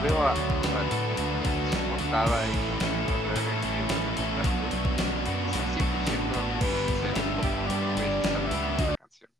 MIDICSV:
0, 0, Header, 1, 7, 480
1, 0, Start_track
1, 0, Tempo, 543478
1, 82, Time_signature, 4, 2, 24, 8
1, 7908, End_track
2, 0, Start_track
2, 0, Title_t, "Soft synth lead"
2, 0, Program_c, 0, 80
2, 0, Note_on_c, 0, 76, 112
2, 85, Note_on_c, 0, 73, 95
2, 99, Note_off_c, 0, 76, 0
2, 561, Note_on_c, 0, 71, 85
2, 575, Note_off_c, 0, 73, 0
2, 1521, Note_off_c, 0, 71, 0
2, 5823, Note_on_c, 0, 71, 102
2, 6299, Note_on_c, 0, 76, 111
2, 6312, Note_off_c, 0, 71, 0
2, 6766, Note_on_c, 0, 74, 100
2, 6779, Note_off_c, 0, 76, 0
2, 7483, Note_on_c, 0, 76, 109
2, 7496, Note_off_c, 0, 74, 0
2, 7724, Note_on_c, 0, 74, 107
2, 7737, Note_off_c, 0, 76, 0
2, 7908, Note_off_c, 0, 74, 0
2, 7908, End_track
3, 0, Start_track
3, 0, Title_t, "Overdriven electric guitar"
3, 0, Program_c, 1, 29
3, 74, Note_on_c, 1, 50, 108
3, 82, Note_on_c, 1, 57, 102
3, 87, Note_on_c, 1, 62, 117
3, 90, Note_on_c, 1, 66, 110
3, 550, Note_off_c, 1, 50, 0
3, 560, Note_on_c, 1, 50, 75
3, 563, Note_off_c, 1, 57, 0
3, 564, Note_off_c, 1, 62, 0
3, 565, Note_off_c, 1, 66, 0
3, 567, Note_on_c, 1, 57, 82
3, 575, Note_on_c, 1, 62, 76
3, 576, Note_on_c, 1, 66, 80
3, 782, Note_off_c, 1, 66, 0
3, 789, Note_off_c, 1, 62, 0
3, 792, Note_on_c, 1, 66, 78
3, 799, Note_on_c, 1, 62, 77
3, 807, Note_off_c, 1, 57, 0
3, 810, Note_on_c, 1, 57, 66
3, 1019, Note_off_c, 1, 50, 0
3, 1030, Note_on_c, 1, 50, 72
3, 1032, Note_off_c, 1, 62, 0
3, 1033, Note_off_c, 1, 57, 0
3, 1035, Note_off_c, 1, 66, 0
3, 1037, Note_on_c, 1, 57, 74
3, 1043, Note_on_c, 1, 62, 88
3, 1046, Note_on_c, 1, 66, 84
3, 1274, Note_off_c, 1, 66, 0
3, 1276, Note_off_c, 1, 62, 0
3, 1285, Note_on_c, 1, 66, 75
3, 1287, Note_on_c, 1, 62, 69
3, 1292, Note_off_c, 1, 57, 0
3, 1295, Note_on_c, 1, 57, 65
3, 1515, Note_off_c, 1, 50, 0
3, 1747, Note_off_c, 1, 66, 0
3, 1758, Note_off_c, 1, 62, 0
3, 1758, Note_on_c, 1, 66, 78
3, 1768, Note_on_c, 1, 62, 72
3, 1769, Note_off_c, 1, 57, 0
3, 1772, Note_on_c, 1, 57, 60
3, 1985, Note_off_c, 1, 66, 0
3, 1990, Note_off_c, 1, 62, 0
3, 1998, Note_on_c, 1, 45, 97
3, 2005, Note_on_c, 1, 52, 99
3, 2006, Note_off_c, 1, 57, 0
3, 2009, Note_on_c, 1, 57, 110
3, 2010, Note_on_c, 1, 61, 120
3, 2015, Note_on_c, 1, 64, 120
3, 2469, Note_off_c, 1, 52, 0
3, 2479, Note_on_c, 1, 52, 74
3, 2485, Note_off_c, 1, 57, 0
3, 2486, Note_off_c, 1, 61, 0
3, 2487, Note_off_c, 1, 64, 0
3, 2489, Note_on_c, 1, 57, 76
3, 2497, Note_on_c, 1, 61, 83
3, 2498, Note_on_c, 1, 64, 82
3, 2717, Note_off_c, 1, 64, 0
3, 2720, Note_off_c, 1, 45, 0
3, 2724, Note_off_c, 1, 61, 0
3, 2728, Note_on_c, 1, 64, 88
3, 2735, Note_on_c, 1, 61, 74
3, 2741, Note_off_c, 1, 57, 0
3, 2745, Note_on_c, 1, 57, 68
3, 2951, Note_off_c, 1, 52, 0
3, 2960, Note_off_c, 1, 57, 0
3, 2962, Note_on_c, 1, 52, 75
3, 2963, Note_off_c, 1, 61, 0
3, 2966, Note_off_c, 1, 64, 0
3, 2971, Note_on_c, 1, 57, 78
3, 2974, Note_on_c, 1, 61, 89
3, 2977, Note_on_c, 1, 64, 83
3, 3197, Note_off_c, 1, 64, 0
3, 3204, Note_off_c, 1, 61, 0
3, 3207, Note_on_c, 1, 64, 76
3, 3213, Note_off_c, 1, 57, 0
3, 3215, Note_on_c, 1, 61, 64
3, 3224, Note_on_c, 1, 57, 63
3, 3441, Note_off_c, 1, 52, 0
3, 3676, Note_off_c, 1, 64, 0
3, 3685, Note_off_c, 1, 61, 0
3, 3687, Note_on_c, 1, 64, 81
3, 3691, Note_off_c, 1, 57, 0
3, 3696, Note_on_c, 1, 61, 73
3, 3702, Note_on_c, 1, 57, 69
3, 3910, Note_off_c, 1, 64, 0
3, 3914, Note_off_c, 1, 61, 0
3, 3917, Note_off_c, 1, 57, 0
3, 3927, Note_on_c, 1, 47, 111
3, 3935, Note_on_c, 1, 54, 109
3, 3937, Note_on_c, 1, 59, 104
3, 3944, Note_on_c, 1, 62, 117
3, 3946, Note_on_c, 1, 66, 120
3, 4388, Note_off_c, 1, 54, 0
3, 4398, Note_on_c, 1, 54, 75
3, 4404, Note_off_c, 1, 59, 0
3, 4408, Note_on_c, 1, 59, 80
3, 4412, Note_off_c, 1, 62, 0
3, 4412, Note_off_c, 1, 66, 0
3, 4415, Note_on_c, 1, 62, 77
3, 4422, Note_on_c, 1, 66, 86
3, 4638, Note_off_c, 1, 66, 0
3, 4644, Note_off_c, 1, 47, 0
3, 4649, Note_on_c, 1, 66, 80
3, 4657, Note_off_c, 1, 62, 0
3, 4660, Note_on_c, 1, 62, 80
3, 4664, Note_off_c, 1, 59, 0
3, 4667, Note_on_c, 1, 59, 72
3, 4880, Note_off_c, 1, 54, 0
3, 4896, Note_on_c, 1, 54, 79
3, 4899, Note_off_c, 1, 59, 0
3, 4901, Note_off_c, 1, 66, 0
3, 4902, Note_off_c, 1, 62, 0
3, 4903, Note_on_c, 1, 59, 82
3, 4906, Note_on_c, 1, 62, 82
3, 4911, Note_on_c, 1, 66, 84
3, 5127, Note_off_c, 1, 66, 0
3, 5137, Note_on_c, 1, 66, 82
3, 5144, Note_off_c, 1, 62, 0
3, 5147, Note_on_c, 1, 62, 75
3, 5149, Note_off_c, 1, 59, 0
3, 5152, Note_on_c, 1, 59, 62
3, 5369, Note_off_c, 1, 54, 0
3, 5600, Note_off_c, 1, 66, 0
3, 5610, Note_on_c, 1, 66, 78
3, 5614, Note_off_c, 1, 62, 0
3, 5618, Note_off_c, 1, 59, 0
3, 5618, Note_on_c, 1, 62, 75
3, 5622, Note_on_c, 1, 59, 72
3, 5832, Note_off_c, 1, 66, 0
3, 5841, Note_on_c, 1, 43, 111
3, 5850, Note_off_c, 1, 59, 0
3, 5852, Note_on_c, 1, 55, 114
3, 5853, Note_on_c, 1, 50, 108
3, 5853, Note_on_c, 1, 59, 115
3, 5855, Note_off_c, 1, 62, 0
3, 5858, Note_on_c, 1, 62, 116
3, 5863, Note_on_c, 1, 67, 115
3, 6315, Note_off_c, 1, 55, 0
3, 6325, Note_on_c, 1, 55, 79
3, 6327, Note_off_c, 1, 59, 0
3, 6331, Note_on_c, 1, 59, 84
3, 6332, Note_off_c, 1, 67, 0
3, 6333, Note_off_c, 1, 62, 0
3, 6337, Note_on_c, 1, 62, 77
3, 6342, Note_on_c, 1, 67, 82
3, 6554, Note_off_c, 1, 67, 0
3, 6562, Note_off_c, 1, 43, 0
3, 6565, Note_on_c, 1, 67, 79
3, 6566, Note_off_c, 1, 55, 0
3, 6568, Note_off_c, 1, 50, 0
3, 6568, Note_off_c, 1, 62, 0
3, 6569, Note_off_c, 1, 59, 0
3, 6572, Note_on_c, 1, 59, 77
3, 6572, Note_on_c, 1, 62, 73
3, 6577, Note_on_c, 1, 55, 77
3, 6788, Note_off_c, 1, 55, 0
3, 6799, Note_on_c, 1, 55, 86
3, 6800, Note_off_c, 1, 59, 0
3, 6801, Note_off_c, 1, 62, 0
3, 6806, Note_off_c, 1, 67, 0
3, 6810, Note_on_c, 1, 59, 88
3, 6812, Note_on_c, 1, 62, 87
3, 6817, Note_on_c, 1, 67, 75
3, 7021, Note_off_c, 1, 67, 0
3, 7029, Note_off_c, 1, 62, 0
3, 7032, Note_on_c, 1, 67, 85
3, 7033, Note_off_c, 1, 59, 0
3, 7037, Note_off_c, 1, 55, 0
3, 7040, Note_on_c, 1, 62, 73
3, 7044, Note_on_c, 1, 59, 69
3, 7048, Note_on_c, 1, 55, 62
3, 7510, Note_off_c, 1, 67, 0
3, 7517, Note_off_c, 1, 59, 0
3, 7518, Note_off_c, 1, 62, 0
3, 7521, Note_on_c, 1, 67, 83
3, 7527, Note_off_c, 1, 55, 0
3, 7528, Note_on_c, 1, 59, 75
3, 7529, Note_on_c, 1, 62, 78
3, 7537, Note_on_c, 1, 55, 65
3, 7748, Note_off_c, 1, 67, 0
3, 7752, Note_off_c, 1, 59, 0
3, 7752, Note_off_c, 1, 62, 0
3, 7755, Note_off_c, 1, 55, 0
3, 7758, Note_on_c, 1, 50, 100
3, 7763, Note_on_c, 1, 57, 104
3, 7768, Note_on_c, 1, 62, 115
3, 7773, Note_on_c, 1, 66, 116
3, 7908, Note_off_c, 1, 50, 0
3, 7908, Note_off_c, 1, 57, 0
3, 7908, Note_off_c, 1, 62, 0
3, 7908, Note_off_c, 1, 66, 0
3, 7908, End_track
4, 0, Start_track
4, 0, Title_t, "Clean electric guitar"
4, 0, Program_c, 2, 27
4, 0, Note_on_c, 2, 62, 79
4, 89, Note_off_c, 2, 62, 0
4, 91, Note_on_c, 2, 54, 81
4, 335, Note_on_c, 2, 59, 77
4, 567, Note_on_c, 2, 62, 79
4, 804, Note_on_c, 2, 69, 81
4, 1024, Note_off_c, 2, 62, 0
4, 1034, Note_on_c, 2, 62, 74
4, 1275, Note_off_c, 2, 54, 0
4, 1285, Note_on_c, 2, 54, 74
4, 1510, Note_off_c, 2, 62, 0
4, 1521, Note_on_c, 2, 62, 77
4, 1528, Note_off_c, 2, 59, 0
4, 1775, Note_on_c, 2, 59, 78
4, 2001, Note_off_c, 2, 62, 0
4, 2003, Note_off_c, 2, 54, 0
4, 2008, Note_off_c, 2, 59, 0
4, 2009, Note_on_c, 2, 52, 83
4, 2259, Note_on_c, 2, 57, 72
4, 2494, Note_on_c, 2, 61, 79
4, 2720, Note_off_c, 2, 69, 0
4, 2723, Note_on_c, 2, 69, 81
4, 2956, Note_off_c, 2, 61, 0
4, 2967, Note_on_c, 2, 61, 77
4, 3196, Note_off_c, 2, 52, 0
4, 3206, Note_on_c, 2, 52, 70
4, 3437, Note_off_c, 2, 61, 0
4, 3448, Note_on_c, 2, 61, 72
4, 3450, Note_off_c, 2, 57, 0
4, 3690, Note_on_c, 2, 57, 68
4, 3918, Note_off_c, 2, 57, 0
4, 3922, Note_off_c, 2, 69, 0
4, 3924, Note_off_c, 2, 52, 0
4, 3925, Note_off_c, 2, 61, 0
4, 3929, Note_on_c, 2, 57, 86
4, 4165, Note_off_c, 2, 57, 0
4, 4175, Note_on_c, 2, 57, 78
4, 4406, Note_on_c, 2, 62, 82
4, 4652, Note_on_c, 2, 66, 75
4, 4876, Note_off_c, 2, 62, 0
4, 4879, Note_on_c, 2, 62, 77
4, 5108, Note_off_c, 2, 57, 0
4, 5119, Note_on_c, 2, 57, 70
4, 5358, Note_off_c, 2, 62, 0
4, 5361, Note_on_c, 2, 62, 79
4, 5590, Note_off_c, 2, 57, 0
4, 5601, Note_on_c, 2, 57, 71
4, 5837, Note_on_c, 2, 52, 81
4, 5841, Note_off_c, 2, 57, 0
4, 5847, Note_off_c, 2, 66, 0
4, 5864, Note_off_c, 2, 62, 0
4, 6086, Note_on_c, 2, 59, 67
4, 6319, Note_on_c, 2, 62, 76
4, 6564, Note_on_c, 2, 67, 85
4, 6787, Note_off_c, 2, 62, 0
4, 6798, Note_on_c, 2, 62, 75
4, 7024, Note_off_c, 2, 52, 0
4, 7034, Note_on_c, 2, 52, 76
4, 7272, Note_off_c, 2, 62, 0
4, 7283, Note_on_c, 2, 62, 77
4, 7286, Note_off_c, 2, 59, 0
4, 7527, Note_on_c, 2, 59, 79
4, 7760, Note_off_c, 2, 52, 0
4, 7764, Note_off_c, 2, 62, 0
4, 7764, Note_on_c, 2, 54, 83
4, 7765, Note_off_c, 2, 67, 0
4, 7766, Note_off_c, 2, 59, 0
4, 7908, Note_off_c, 2, 54, 0
4, 7908, End_track
5, 0, Start_track
5, 0, Title_t, "Overdriven electric guitar"
5, 0, Program_c, 3, 29
5, 73, Note_on_c, 3, 54, 112
5, 540, Note_off_c, 3, 54, 0
5, 550, Note_on_c, 3, 54, 83
5, 1032, Note_off_c, 3, 54, 0
5, 1042, Note_on_c, 3, 54, 94
5, 1522, Note_off_c, 3, 54, 0
5, 2014, Note_on_c, 3, 69, 109
5, 2496, Note_off_c, 3, 69, 0
5, 2500, Note_on_c, 3, 69, 81
5, 2958, Note_on_c, 3, 45, 90
5, 2969, Note_off_c, 3, 69, 0
5, 2980, Note_on_c, 3, 69, 105
5, 3194, Note_off_c, 3, 69, 0
5, 3205, Note_on_c, 3, 69, 73
5, 3439, Note_off_c, 3, 45, 0
5, 3662, Note_off_c, 3, 69, 0
5, 3673, Note_on_c, 3, 69, 82
5, 3903, Note_off_c, 3, 69, 0
5, 4862, Note_on_c, 3, 47, 96
5, 5352, Note_off_c, 3, 47, 0
5, 6789, Note_on_c, 3, 43, 91
5, 6802, Note_on_c, 3, 50, 100
5, 7276, Note_off_c, 3, 43, 0
5, 7283, Note_off_c, 3, 50, 0
5, 7908, End_track
6, 0, Start_track
6, 0, Title_t, "Fingered electric bass"
6, 0, Program_c, 4, 33
6, 82, Note_on_c, 4, 38, 115
6, 313, Note_off_c, 4, 38, 0
6, 324, Note_on_c, 4, 38, 90
6, 554, Note_off_c, 4, 38, 0
6, 573, Note_on_c, 4, 38, 104
6, 799, Note_off_c, 4, 38, 0
6, 809, Note_on_c, 4, 45, 96
6, 1037, Note_off_c, 4, 45, 0
6, 1045, Note_on_c, 4, 38, 99
6, 1275, Note_off_c, 4, 38, 0
6, 1280, Note_on_c, 4, 38, 94
6, 1512, Note_off_c, 4, 38, 0
6, 1529, Note_on_c, 4, 35, 104
6, 1757, Note_off_c, 4, 35, 0
6, 1764, Note_on_c, 4, 38, 95
6, 1994, Note_off_c, 4, 38, 0
6, 2000, Note_on_c, 4, 33, 98
6, 2464, Note_off_c, 4, 33, 0
6, 2481, Note_on_c, 4, 33, 92
6, 2712, Note_off_c, 4, 33, 0
6, 2719, Note_on_c, 4, 33, 88
6, 2952, Note_off_c, 4, 33, 0
6, 2967, Note_on_c, 4, 45, 97
6, 3196, Note_off_c, 4, 45, 0
6, 3211, Note_on_c, 4, 33, 96
6, 3438, Note_off_c, 4, 33, 0
6, 3445, Note_on_c, 4, 33, 104
6, 3675, Note_off_c, 4, 33, 0
6, 3697, Note_on_c, 4, 33, 100
6, 3921, Note_off_c, 4, 33, 0
6, 3926, Note_on_c, 4, 35, 111
6, 4155, Note_off_c, 4, 35, 0
6, 4174, Note_on_c, 4, 35, 95
6, 4399, Note_off_c, 4, 35, 0
6, 4418, Note_on_c, 4, 35, 92
6, 4642, Note_off_c, 4, 35, 0
6, 4662, Note_on_c, 4, 42, 94
6, 4884, Note_off_c, 4, 42, 0
6, 4900, Note_on_c, 4, 35, 102
6, 5117, Note_off_c, 4, 35, 0
6, 5123, Note_on_c, 4, 35, 93
6, 5354, Note_off_c, 4, 35, 0
6, 5379, Note_on_c, 4, 33, 96
6, 5602, Note_off_c, 4, 33, 0
6, 5611, Note_on_c, 4, 33, 98
6, 5842, Note_on_c, 4, 31, 116
6, 5855, Note_off_c, 4, 33, 0
6, 6305, Note_off_c, 4, 31, 0
6, 6326, Note_on_c, 4, 31, 99
6, 6554, Note_off_c, 4, 31, 0
6, 6559, Note_on_c, 4, 31, 87
6, 6793, Note_off_c, 4, 31, 0
6, 6796, Note_on_c, 4, 43, 103
6, 7031, Note_off_c, 4, 43, 0
6, 7038, Note_on_c, 4, 31, 96
6, 7272, Note_off_c, 4, 31, 0
6, 7276, Note_on_c, 4, 31, 91
6, 7512, Note_off_c, 4, 31, 0
6, 7515, Note_on_c, 4, 37, 103
6, 7751, Note_off_c, 4, 37, 0
6, 7761, Note_on_c, 4, 38, 111
6, 7908, Note_off_c, 4, 38, 0
6, 7908, End_track
7, 0, Start_track
7, 0, Title_t, "Drums"
7, 80, Note_on_c, 9, 36, 118
7, 81, Note_on_c, 9, 46, 93
7, 168, Note_off_c, 9, 36, 0
7, 169, Note_off_c, 9, 46, 0
7, 315, Note_on_c, 9, 46, 66
7, 403, Note_off_c, 9, 46, 0
7, 440, Note_on_c, 9, 36, 97
7, 529, Note_off_c, 9, 36, 0
7, 559, Note_on_c, 9, 46, 100
7, 565, Note_on_c, 9, 38, 115
7, 647, Note_off_c, 9, 46, 0
7, 654, Note_off_c, 9, 38, 0
7, 804, Note_on_c, 9, 46, 72
7, 892, Note_off_c, 9, 46, 0
7, 1036, Note_on_c, 9, 46, 96
7, 1125, Note_off_c, 9, 46, 0
7, 1277, Note_on_c, 9, 46, 71
7, 1280, Note_on_c, 9, 36, 91
7, 1366, Note_off_c, 9, 46, 0
7, 1369, Note_off_c, 9, 36, 0
7, 1519, Note_on_c, 9, 46, 94
7, 1525, Note_on_c, 9, 38, 115
7, 1607, Note_off_c, 9, 46, 0
7, 1613, Note_off_c, 9, 38, 0
7, 1753, Note_on_c, 9, 46, 68
7, 1842, Note_off_c, 9, 46, 0
7, 2001, Note_on_c, 9, 36, 125
7, 2004, Note_on_c, 9, 49, 118
7, 2089, Note_off_c, 9, 36, 0
7, 2092, Note_off_c, 9, 49, 0
7, 2242, Note_on_c, 9, 36, 81
7, 2243, Note_on_c, 9, 46, 64
7, 2330, Note_off_c, 9, 36, 0
7, 2331, Note_off_c, 9, 46, 0
7, 2373, Note_on_c, 9, 38, 34
7, 2461, Note_off_c, 9, 38, 0
7, 2475, Note_on_c, 9, 46, 84
7, 2481, Note_on_c, 9, 38, 116
7, 2563, Note_off_c, 9, 46, 0
7, 2569, Note_off_c, 9, 38, 0
7, 2721, Note_on_c, 9, 36, 101
7, 2721, Note_on_c, 9, 46, 68
7, 2809, Note_off_c, 9, 36, 0
7, 2809, Note_off_c, 9, 46, 0
7, 2965, Note_on_c, 9, 46, 89
7, 3053, Note_off_c, 9, 46, 0
7, 3201, Note_on_c, 9, 46, 66
7, 3290, Note_off_c, 9, 46, 0
7, 3437, Note_on_c, 9, 46, 89
7, 3443, Note_on_c, 9, 38, 120
7, 3525, Note_off_c, 9, 46, 0
7, 3531, Note_off_c, 9, 38, 0
7, 3681, Note_on_c, 9, 46, 76
7, 3769, Note_off_c, 9, 46, 0
7, 3924, Note_on_c, 9, 36, 127
7, 3926, Note_on_c, 9, 46, 92
7, 4012, Note_off_c, 9, 36, 0
7, 4014, Note_off_c, 9, 46, 0
7, 4161, Note_on_c, 9, 46, 67
7, 4249, Note_off_c, 9, 46, 0
7, 4283, Note_on_c, 9, 36, 86
7, 4371, Note_off_c, 9, 36, 0
7, 4398, Note_on_c, 9, 46, 93
7, 4404, Note_on_c, 9, 38, 119
7, 4487, Note_off_c, 9, 46, 0
7, 4493, Note_off_c, 9, 38, 0
7, 4642, Note_on_c, 9, 46, 74
7, 4730, Note_off_c, 9, 46, 0
7, 4884, Note_on_c, 9, 46, 95
7, 4972, Note_off_c, 9, 46, 0
7, 5120, Note_on_c, 9, 46, 72
7, 5121, Note_on_c, 9, 36, 99
7, 5208, Note_off_c, 9, 46, 0
7, 5210, Note_off_c, 9, 36, 0
7, 5357, Note_on_c, 9, 46, 95
7, 5364, Note_on_c, 9, 38, 123
7, 5446, Note_off_c, 9, 46, 0
7, 5452, Note_off_c, 9, 38, 0
7, 5597, Note_on_c, 9, 46, 70
7, 5685, Note_off_c, 9, 46, 0
7, 5838, Note_on_c, 9, 49, 107
7, 5840, Note_on_c, 9, 36, 127
7, 5926, Note_off_c, 9, 49, 0
7, 5928, Note_off_c, 9, 36, 0
7, 6077, Note_on_c, 9, 46, 67
7, 6079, Note_on_c, 9, 36, 87
7, 6165, Note_off_c, 9, 46, 0
7, 6167, Note_off_c, 9, 36, 0
7, 6204, Note_on_c, 9, 38, 36
7, 6293, Note_off_c, 9, 38, 0
7, 6319, Note_on_c, 9, 46, 89
7, 6325, Note_on_c, 9, 38, 109
7, 6407, Note_off_c, 9, 46, 0
7, 6414, Note_off_c, 9, 38, 0
7, 6559, Note_on_c, 9, 46, 69
7, 6560, Note_on_c, 9, 36, 92
7, 6647, Note_off_c, 9, 46, 0
7, 6648, Note_off_c, 9, 36, 0
7, 6800, Note_on_c, 9, 46, 88
7, 6888, Note_off_c, 9, 46, 0
7, 7038, Note_on_c, 9, 46, 70
7, 7127, Note_off_c, 9, 46, 0
7, 7276, Note_on_c, 9, 46, 94
7, 7282, Note_on_c, 9, 38, 119
7, 7364, Note_off_c, 9, 46, 0
7, 7370, Note_off_c, 9, 38, 0
7, 7518, Note_on_c, 9, 46, 66
7, 7606, Note_off_c, 9, 46, 0
7, 7760, Note_on_c, 9, 36, 120
7, 7761, Note_on_c, 9, 46, 98
7, 7849, Note_off_c, 9, 36, 0
7, 7849, Note_off_c, 9, 46, 0
7, 7908, End_track
0, 0, End_of_file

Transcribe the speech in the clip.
veo, a, o sea, en su portada y como los veo en el video que me mandaste, o sea, 100% se ven como los güeyes que están haciendo esta canción,